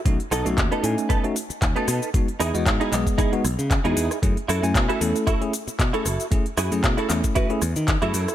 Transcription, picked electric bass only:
X:1
M:4/4
L:1/16
Q:"Swing 16ths" 1/4=115
K:F#dor
V:1 name="Picked electric bass" clef=bass
B,,, z B,,, B,,, D,, z A,, z4 z D,, z B,, z | z2 E,, E,, G,, z B,,, z3 B,,, C,2 E,, E,, z | F,, z F,, F,, B,, z E,, z4 z B,, z F,,, z | z2 F,, F,, B,, z E,, z3 E,, D,2 F,, F,, z |]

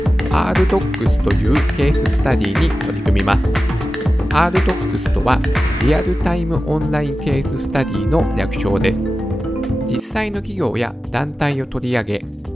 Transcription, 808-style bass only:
X:1
M:4/4
L:1/16
Q:"Swing 16ths" 1/4=120
K:Am
V:1 name="808-style bass" clef=bass
z2 C,, z4 z E,,, z G,,, A,,, z2 A,,, z | A,,, z C,, z6 z A,,, A,,, z A,, z2 | z2 C,, z4 z E,,, z G,,, A,,, z2 A,,, z | A,,,16 |
A,,,16 |]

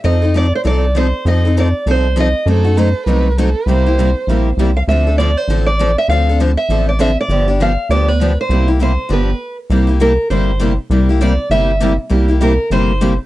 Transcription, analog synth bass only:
X:1
M:4/4
L:1/8
Q:"Swing" 1/4=199
K:Cmix
V:1 name="Analog synth bass" clef=bass
F,,4 C,,4 | F,,4 C,,4 | ^F,,4 C,,4 | C,,4 B,,,2 C,,2 |
D,,4 A,,,4 | D,,4 A,,,4 | G,,,4 D,,4 | C,,4 G,,,2 z2 |
C,,4 G,,,4 | C,,4 G,,,4 | C,,4 G,,,4 |]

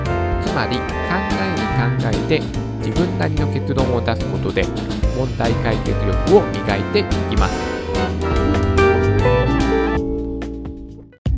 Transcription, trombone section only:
X:1
M:4/4
L:1/8
Q:"Swing" 1/4=145
K:Flyd
V:1 name="Trombone section"
[A,CF]2 [C_EG]2 [C,_E,A,]2 [CEG] [_B,=EG]- | [_B,EG] z6 z | z8 | z2 [_E,A,C]2 [A,C_E]2 [E,A,D]2 |
[A,CF]2 [A,C^D] [CD^F]2 z [CDF] [G,_B,E]- | [G,_B,E]2 [EG_B]2 [_B,,E,A,] [B,,E,A,] [B,EG] [B,,E,A,] |]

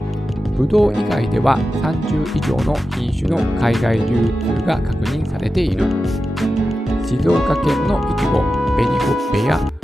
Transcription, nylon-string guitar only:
X:1
M:4/4
L:1/16
Q:"Swing 16ths" 1/4=99
K:C#m
V:1 name="Nylon-string guitar"
[G,B,DFG]6 [G,B,DFG]4 [G,B,DFB] [G,B,DFG]2 [G,B,DFG]3 | z6 [A,CEFG]4 [A,CEFA] [A,CEFG]2 [A,CEFG]3- | [A,CEFG]6 [A,CEFG]4 [A,CEFA] [A,CEFG]2 [A,CEFG]3 | [B,CDEG]6 [B,CDEG]4 [B,CDEB] [B,CDEG]2 [B,CDEG]3 |]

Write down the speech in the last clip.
ブドウ以外では30以上の品種の海外流通が確認されている。静岡県のイチゴ、紅ほっぺや